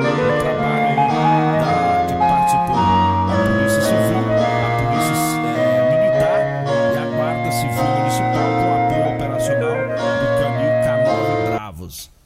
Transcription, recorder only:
0.04 0.10 D5 loud
0.17 0.31 B4 medium
0.29 0.44 D5 loud
0.44 0.50 D#5 medium
0.57 0.99 F5 loud
0.98 1.12 G#5 loud
1.11 1.26 F#5 loud
1.25 1.40 G#5 loud
1.39 1.52 F#5 loud
1.52 1.58 D#5 medium
1.66 2.01 F5 loud
2.20 2.72 G#5 loud
2.76 3.06 A#5 loud
3.31 3.87 C#5 loud
3.31 3.35 D5 medium
3.85 4.13 D#5 medium
4.13 4.19 F#5 medium
4.28 4.41 D#5 medium
4.42 4.96 F5 loud
4.97 5.57 F5 medium
5.55 6.41 D#5 medium
6.69 7.08 C#5 medium
7.11 7.24 D#5 medium
7.25 7.82 F5 medium
7.80 8.36 F#5 medium
8.37 8.91 F5 medium
8.91 9.06 D#5 medium
9.05 9.19 F#5 medium
9.20 9.26 F5 medium
9.34 9.45 D#5 medium
9.46 9.62 C#5 medium
9.61 9.76 A#4 medium
9.75 9.87 C5 medium
9.88 10.01 D#5 medium
10.02 10.46 C#5 medium
10.44 10.57 F5 medium
10.56 11.11 D#5 medium
11.10 11.58 F5 medium

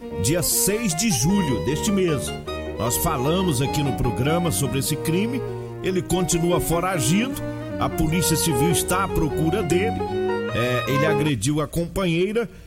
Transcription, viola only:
0.51 0.80 F4 medium
0.91 1.20 F4 medium
1.29 1.37 G#4 soft
1.50 1.58 G#4 soft
1.69 1.77 G#4 medium
1.88 1.96 G#4 soft
2.07 2.15 G#4 soft
2.27 2.35 G#4 medium
2.46 2.54 F#4 medium
2.65 2.73 F#4 soft
2.85 2.93 F#4 medium
3.05 3.13 F#4 medium
3.26 3.34 F#4 soft
3.45 3.53 F#4 medium
3.65 4.02 D4 medium
4.05 4.47 D4 medium
4.46 4.86 D#4 soft
4.86 5.23 D#4 soft
5.28 5.50 G#4 medium
5.48 5.69 F#4 medium
5.70 5.92 F4 medium
5.90 6.10 D#4 soft
6.10 6.18 F#4 medium
6.31 6.39 F4 medium
6.52 6.60 F#4 medium
6.72 6.80 F4 medium
6.92 7.23 D#4 medium
7.22 7.34 C#4 medium
7.32 7.63 D4 medium
7.62 7.73 D#4 medium
7.71 7.91 D4 medium
7.91 7.99 F4 medium
8.10 8.49 A#4 medium
8.50 8.72 G#4 medium
8.70 8.90 F#4 medium
8.90 8.98 A#4 medium
9.10 9.29 G#4 medium
9.30 9.38 F#4 medium
9.60 9.64 F4 medium
9.69 9.77 F#4 medium
10.00 10.03 G#4 medium
10.09 10.30 F#4 medium
10.29 10.50 A#4 medium
10.49 10.88 D#5 medium
10.88 11.09 C5 loud
11.08 11.26 G#4 loud

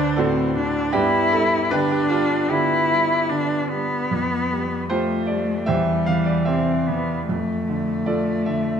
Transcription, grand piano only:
0.00 0.91 D2 medium
0.00 0.41 D3 medium
0.00 0.96 B4 loud
0.00 0.17 C5 loud
0.16 0.79 A2 soft
0.16 0.90 D4 medium
0.16 0.90 F#4 medium
0.16 0.94 A4 medium
0.57 0.95 D3 soft
0.93 2.47 G2 medium
0.93 1.31 B3 medium
0.93 1.30 D4 medium
0.93 1.33 G4 loud
1.32 1.97 G3 medium
1.32 1.72 A4 medium
1.71 2.36 D3 medium
1.71 1.91 D4 medium
1.71 1.90 G4 medium
1.71 1.92 B4 loud
1.91 2.11 G4 medium
2.10 2.75 G3 medium
2.10 2.50 F4 medium
2.49 3.13 D3 medium
2.49 3.65 B3 medium
2.49 3.65 D4 medium
2.49 3.68 G4 medium
2.91 3.54 G3 medium
3.31 3.95 D3 soft
3.72 4.11 G3 soft
4.11 5.64 F2 medium
4.52 5.13 G3 medium
4.90 5.53 F3 soft
4.90 5.26 F4 medium
4.90 5.26 G4 medium
4.90 5.28 C5 medium
5.27 5.68 G3 soft
5.27 5.67 D5 medium
5.66 7.23 E2 medium
5.66 6.04 G4 medium
5.66 6.04 C5 medium
5.66 6.06 E5 medium
6.06 6.72 E3 soft
6.06 6.27 F5 medium
6.26 6.46 D5 medium
6.45 7.11 C3 soft
6.45 7.23 G4 medium
6.45 7.22 C5 medium
6.45 7.26 E5 medium
6.90 7.28 E3 soft
7.29 8.80 F2 medium
7.68 8.32 D3 soft
8.06 8.72 F3 soft
8.06 8.45 F4 medium
8.06 8.45 A4 medium
8.06 8.47 D5 medium
8.46 8.80 D3 soft
8.46 8.80 E5 medium

